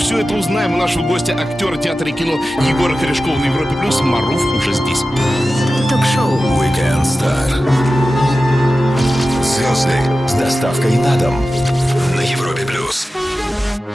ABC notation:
X:1
M:6/8
L:1/16
Q:3/8=47
K:F
V:1 name="Violin section"
f6 d4 b2 | g6 c'6 | a6 g4 z2 | a6 g6 |
f8- f2 z2 |]
V:2 name="Viola section"
[DF]12 | [CF]2 [CF]2 [CF]2 [CF]2 [CF]2 [CF]2 | [CF]2 [CF]2 [CF]2 [CF]2 [CF]2 [CF]2 | [A,F]12 |
[A,F]8- [A,F]3 z |]
V:3 name="Harp"
[B,,DFGB] F, F D G D F D G D F D | C, C F C G C F C G C F C | C, G, F C G C F C G C F C | C, C F C A C F C A C F C |
C, A, F C A C F C A C F C |]
V:4 name="Cello section" clef=bass
B,,12 | C,2 C,2 C,2 C,2 C,2 C,2 | C,2 C,2 C,2 C,2 C,2 C,2 | C,12- |
C,8- C,3 z |]
V:5 name="Grand piano" clef=bass
F,,12 | C,,6 G,,6- | G,,12 | C,,6 C,6- |
C,12 |]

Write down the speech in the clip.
Все это узнаем у нашего гостя, актера театра и кино Егора Корешкова на Европе+. Плюс. Маруф уже здесь. Ток-шоу Weekend Star. Звезды с доставкой на дом на Европе плюс.